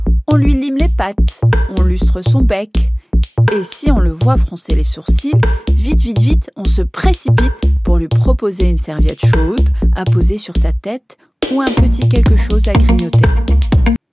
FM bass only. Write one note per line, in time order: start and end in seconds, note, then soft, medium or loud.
0.07 0.18 A#1 loud
0.31 0.43 A#2 medium
0.45 0.53 A#1 medium
0.80 1.00 A#1 medium
1.18 1.27 A#1 medium
1.42 1.51 A#2 medium
1.53 1.64 A#1 medium
1.77 1.93 C#2 loud
1.91 2.00 G#1 medium
2.02 2.13 A#1 loud
2.26 2.38 A#2 medium
2.40 2.49 A#1 medium
2.75 2.96 A#1 medium
3.13 3.22 A#1 medium
3.38 3.46 A#2 medium
3.86 3.95 G#1 loud
3.97 4.08 A#1 loud
4.21 4.33 A#2 medium
4.35 4.44 A#1 medium
4.70 4.91 A#1 medium
5.08 5.17 A#1 medium
5.33 5.41 A#2 medium
5.43 5.55 A#1 medium
5.67 5.83 C#2 loud
5.82 5.90 G#1 medium
5.92 6.03 A#1 loud
6.16 6.28 A#2 medium
6.30 6.39 A#1 medium
6.65 6.86 A#1 medium
7.03 7.12 A#1 medium
7.28 7.36 A#2 medium
7.38 7.50 A#1 medium
7.63 7.78 C#2 loud
7.77 7.85 G#1 medium
7.87 7.99 A#1 loud
8.11 8.23 A#2 medium
8.25 8.34 A#1 medium
8.60 8.81 A#1 medium
8.99 9.07 A#1 medium
9.23 9.32 A#2 medium
9.33 9.45 A#1 medium
9.58 9.73 C#2 loud
9.72 9.80 G#1 medium
9.82 9.94 A#1 loud
10.07 10.18 A#2 medium
10.21 10.29 A#1 medium
10.55 10.76 A#1 medium
11.77 11.89 A#1 loud
12.02 12.13 A#2 medium
12.16 12.24 A#1 medium
12.50 12.71 A#1 medium
12.89 12.97 A#1 medium
13.13 13.22 A#2 medium
13.24 13.35 A#1 medium
13.48 13.63 C#2 loud
13.62 13.71 G#1 medium
13.72 13.84 A#1 loud